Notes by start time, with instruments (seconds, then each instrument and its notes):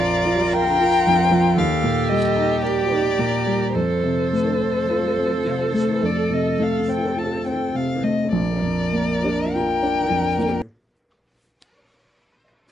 Already playing: grand piano A#1 F2 F3, violin F4 D5, cello A#4
0.25 grand piano F4
0.53 violin F4 G5, grand piano A#4
0.80 grand piano F4
1.07 grand piano F2
1.31 grand piano F3
1.56 grand piano D#2, violin G4 F5, cello A4
1.83 grand piano A#2
2.09 grand piano G3, violin D#5
2.36 grand piano D#4
2.62 cello G4, grand piano A#4, violin D5
2.91 grand piano D#4
3.19 grand piano A#2, cello A#4
3.47 grand piano G3
3.75 grand piano F2, cello A4, violin A4 C5
4.04 grand piano C3
4.33 grand piano A3
4.60 grand piano C4
4.90 grand piano F4
5.18 grand piano C4
5.46 grand piano C3
5.74 grand piano A3
6.03 grand piano F2, violin D5
6.30 grand piano C3, violin D#5
6.59 grand piano A3, violin F5
6.88 grand piano C4, violin G5
7.17 grand piano F4, violin A5
7.46 grand piano C4, violin G5
7.74 grand piano C3, violin F5
8.03 grand piano A3, violin D#5
8.32 grand piano A#1, violin A#4 D5
8.62 grand piano F2
8.93 grand piano A#3
9.24 grand piano D4
9.53 grand piano F4, violin G5
9.83 grand piano D4
10.10 grand piano F2
10.38 grand piano A#3